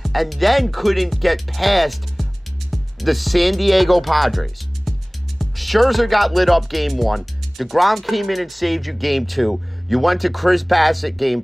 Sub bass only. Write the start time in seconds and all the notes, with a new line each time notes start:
0.32 C#2
0.85 C#2
1.27 C#2
1.39 C#2
1.93 C#2
2.46 C#2
3.00 C#2
3.41 C#2
3.53 C#2
4.07 C#2
4.61 C#2
5.14 C#2
5.55 C#2
5.68 C#2
6.21 C#2
6.75 C#2
7.28 C#2
8.62 F2